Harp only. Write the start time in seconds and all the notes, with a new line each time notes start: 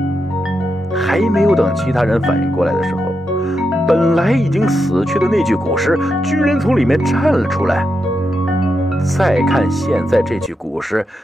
Already playing: C#5 E5 F#5 A#5
0.30 A#5
0.60 F#5
0.90 C#5
1.20 A#5
1.35 E5
1.64 C#5
2.23 F#5
2.67 A#5
2.98 F#5
3.27 C#5
3.58 A#5
3.72 E5
4.01 C#5
4.61 F#5
5.06 C#6
5.37 A#5
5.66 C#5
5.96 C#6
6.11 F#5
6.40 C#5
7.00 A#5
7.45 C#6
7.74 A#5
8.04 C#5
8.33 C#6
8.48 F#5
8.78 C#5
9.38 A#5
9.82 C#6
10.12 A#5
10.41 C#5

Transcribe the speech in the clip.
还没有等其他人反应过来的时候。本来已经死去的那具古尸，居然从里面站了出来。再看现在这具古尸，